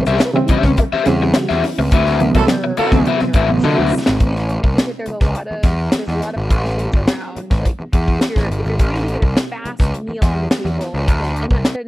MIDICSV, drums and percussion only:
0, 0, Header, 1, 2, 480
1, 0, Start_track
1, 0, Tempo, 571973
1, 1611, Time_signature, 4, 2, 24, 8
1, 9871, End_track
2, 0, Start_track
2, 0, Title_t, "Drums"
2, 53, Note_on_c, 9, 42, 53
2, 137, Note_off_c, 9, 42, 0
2, 168, Note_on_c, 9, 38, 120
2, 173, Note_on_c, 9, 42, 83
2, 252, Note_off_c, 9, 38, 0
2, 257, Note_off_c, 9, 42, 0
2, 402, Note_on_c, 9, 42, 67
2, 411, Note_on_c, 9, 36, 98
2, 486, Note_off_c, 9, 42, 0
2, 495, Note_off_c, 9, 36, 0
2, 526, Note_on_c, 9, 38, 34
2, 531, Note_on_c, 9, 36, 91
2, 610, Note_off_c, 9, 38, 0
2, 615, Note_off_c, 9, 36, 0
2, 647, Note_on_c, 9, 42, 73
2, 653, Note_on_c, 9, 36, 87
2, 731, Note_off_c, 9, 42, 0
2, 737, Note_off_c, 9, 36, 0
2, 886, Note_on_c, 9, 42, 78
2, 887, Note_on_c, 9, 38, 40
2, 970, Note_off_c, 9, 42, 0
2, 971, Note_off_c, 9, 38, 0
2, 1122, Note_on_c, 9, 38, 116
2, 1125, Note_on_c, 9, 42, 85
2, 1206, Note_off_c, 9, 38, 0
2, 1209, Note_off_c, 9, 42, 0
2, 1253, Note_on_c, 9, 38, 38
2, 1337, Note_off_c, 9, 38, 0
2, 1374, Note_on_c, 9, 38, 39
2, 1375, Note_on_c, 9, 46, 86
2, 1458, Note_off_c, 9, 38, 0
2, 1459, Note_off_c, 9, 46, 0
2, 1606, Note_on_c, 9, 42, 83
2, 1611, Note_on_c, 9, 36, 109
2, 1690, Note_off_c, 9, 42, 0
2, 1695, Note_off_c, 9, 36, 0
2, 1732, Note_on_c, 9, 38, 34
2, 1816, Note_off_c, 9, 38, 0
2, 1847, Note_on_c, 9, 42, 65
2, 1931, Note_off_c, 9, 42, 0
2, 1969, Note_on_c, 9, 36, 84
2, 1969, Note_on_c, 9, 42, 50
2, 2053, Note_off_c, 9, 36, 0
2, 2053, Note_off_c, 9, 42, 0
2, 2083, Note_on_c, 9, 38, 113
2, 2088, Note_on_c, 9, 42, 78
2, 2167, Note_off_c, 9, 38, 0
2, 2171, Note_off_c, 9, 42, 0
2, 2325, Note_on_c, 9, 42, 68
2, 2409, Note_off_c, 9, 42, 0
2, 2442, Note_on_c, 9, 38, 34
2, 2450, Note_on_c, 9, 36, 91
2, 2526, Note_off_c, 9, 38, 0
2, 2534, Note_off_c, 9, 36, 0
2, 2564, Note_on_c, 9, 42, 73
2, 2648, Note_off_c, 9, 42, 0
2, 2680, Note_on_c, 9, 38, 37
2, 2764, Note_off_c, 9, 38, 0
2, 2798, Note_on_c, 9, 42, 78
2, 2804, Note_on_c, 9, 36, 94
2, 2882, Note_off_c, 9, 42, 0
2, 2888, Note_off_c, 9, 36, 0
2, 3407, Note_on_c, 9, 38, 87
2, 3491, Note_off_c, 9, 38, 0
2, 3526, Note_on_c, 9, 42, 69
2, 3529, Note_on_c, 9, 36, 93
2, 3609, Note_off_c, 9, 42, 0
2, 3613, Note_off_c, 9, 36, 0
2, 3657, Note_on_c, 9, 38, 34
2, 3741, Note_off_c, 9, 38, 0
2, 3770, Note_on_c, 9, 42, 57
2, 3854, Note_off_c, 9, 42, 0
2, 3892, Note_on_c, 9, 36, 84
2, 3976, Note_off_c, 9, 36, 0
2, 4013, Note_on_c, 9, 38, 103
2, 4018, Note_on_c, 9, 42, 68
2, 4097, Note_off_c, 9, 38, 0
2, 4101, Note_off_c, 9, 42, 0
2, 4245, Note_on_c, 9, 42, 59
2, 4329, Note_off_c, 9, 42, 0
2, 4365, Note_on_c, 9, 38, 34
2, 4372, Note_on_c, 9, 36, 90
2, 4449, Note_off_c, 9, 38, 0
2, 4456, Note_off_c, 9, 36, 0
2, 4489, Note_on_c, 9, 42, 71
2, 4573, Note_off_c, 9, 42, 0
2, 4725, Note_on_c, 9, 42, 70
2, 4726, Note_on_c, 9, 38, 35
2, 4729, Note_on_c, 9, 36, 98
2, 4809, Note_off_c, 9, 42, 0
2, 4810, Note_off_c, 9, 38, 0
2, 4813, Note_off_c, 9, 36, 0
2, 4967, Note_on_c, 9, 38, 109
2, 4970, Note_on_c, 9, 42, 87
2, 5051, Note_off_c, 9, 38, 0
2, 5054, Note_off_c, 9, 42, 0
2, 5101, Note_on_c, 9, 38, 32
2, 5185, Note_off_c, 9, 38, 0
2, 5220, Note_on_c, 9, 38, 34
2, 5221, Note_on_c, 9, 42, 81
2, 5304, Note_off_c, 9, 38, 0
2, 5305, Note_off_c, 9, 42, 0
2, 5458, Note_on_c, 9, 42, 73
2, 5459, Note_on_c, 9, 36, 97
2, 5542, Note_off_c, 9, 42, 0
2, 5543, Note_off_c, 9, 36, 0
2, 5582, Note_on_c, 9, 38, 33
2, 5666, Note_off_c, 9, 38, 0
2, 5698, Note_on_c, 9, 42, 59
2, 5782, Note_off_c, 9, 42, 0
2, 5820, Note_on_c, 9, 36, 87
2, 5903, Note_off_c, 9, 36, 0
2, 5938, Note_on_c, 9, 38, 112
2, 5942, Note_on_c, 9, 42, 68
2, 6022, Note_off_c, 9, 38, 0
2, 6026, Note_off_c, 9, 42, 0
2, 6181, Note_on_c, 9, 42, 59
2, 6265, Note_off_c, 9, 42, 0
2, 6298, Note_on_c, 9, 38, 34
2, 6301, Note_on_c, 9, 36, 89
2, 6382, Note_off_c, 9, 38, 0
2, 6385, Note_off_c, 9, 36, 0
2, 6423, Note_on_c, 9, 42, 65
2, 6424, Note_on_c, 9, 36, 72
2, 6507, Note_off_c, 9, 42, 0
2, 6508, Note_off_c, 9, 36, 0
2, 6655, Note_on_c, 9, 42, 77
2, 6656, Note_on_c, 9, 36, 91
2, 6739, Note_off_c, 9, 42, 0
2, 6740, Note_off_c, 9, 36, 0
2, 6780, Note_on_c, 9, 36, 73
2, 6864, Note_off_c, 9, 36, 0
2, 6891, Note_on_c, 9, 38, 92
2, 6894, Note_on_c, 9, 42, 81
2, 6975, Note_off_c, 9, 38, 0
2, 6978, Note_off_c, 9, 42, 0
2, 7016, Note_on_c, 9, 36, 79
2, 7023, Note_on_c, 9, 38, 34
2, 7100, Note_off_c, 9, 36, 0
2, 7107, Note_off_c, 9, 38, 0
2, 7147, Note_on_c, 9, 42, 79
2, 7231, Note_off_c, 9, 42, 0
2, 7379, Note_on_c, 9, 42, 71
2, 7381, Note_on_c, 9, 36, 89
2, 7463, Note_off_c, 9, 42, 0
2, 7465, Note_off_c, 9, 36, 0
2, 7509, Note_on_c, 9, 38, 32
2, 7593, Note_off_c, 9, 38, 0
2, 7622, Note_on_c, 9, 42, 56
2, 7706, Note_off_c, 9, 42, 0
2, 7740, Note_on_c, 9, 36, 78
2, 7824, Note_off_c, 9, 36, 0
2, 7860, Note_on_c, 9, 38, 105
2, 7864, Note_on_c, 9, 42, 75
2, 7944, Note_off_c, 9, 38, 0
2, 7948, Note_off_c, 9, 42, 0
2, 8102, Note_on_c, 9, 42, 62
2, 8186, Note_off_c, 9, 42, 0
2, 8222, Note_on_c, 9, 36, 93
2, 8222, Note_on_c, 9, 38, 34
2, 8306, Note_off_c, 9, 36, 0
2, 8306, Note_off_c, 9, 38, 0
2, 8345, Note_on_c, 9, 42, 75
2, 8429, Note_off_c, 9, 42, 0
2, 8576, Note_on_c, 9, 36, 91
2, 8578, Note_on_c, 9, 42, 77
2, 8579, Note_on_c, 9, 38, 36
2, 8660, Note_off_c, 9, 36, 0
2, 8662, Note_off_c, 9, 42, 0
2, 8663, Note_off_c, 9, 38, 0
2, 8819, Note_on_c, 9, 38, 103
2, 8823, Note_on_c, 9, 42, 74
2, 8903, Note_off_c, 9, 38, 0
2, 8907, Note_off_c, 9, 42, 0
2, 8944, Note_on_c, 9, 38, 30
2, 9028, Note_off_c, 9, 38, 0
2, 9070, Note_on_c, 9, 38, 36
2, 9071, Note_on_c, 9, 42, 80
2, 9154, Note_off_c, 9, 38, 0
2, 9155, Note_off_c, 9, 42, 0
2, 9299, Note_on_c, 9, 36, 100
2, 9302, Note_on_c, 9, 42, 74
2, 9382, Note_off_c, 9, 36, 0
2, 9386, Note_off_c, 9, 42, 0
2, 9426, Note_on_c, 9, 38, 35
2, 9510, Note_off_c, 9, 38, 0
2, 9536, Note_on_c, 9, 42, 57
2, 9620, Note_off_c, 9, 42, 0
2, 9656, Note_on_c, 9, 36, 79
2, 9740, Note_off_c, 9, 36, 0
2, 9775, Note_on_c, 9, 38, 101
2, 9779, Note_on_c, 9, 42, 74
2, 9859, Note_off_c, 9, 38, 0
2, 9863, Note_off_c, 9, 42, 0
2, 9871, End_track
0, 0, End_of_file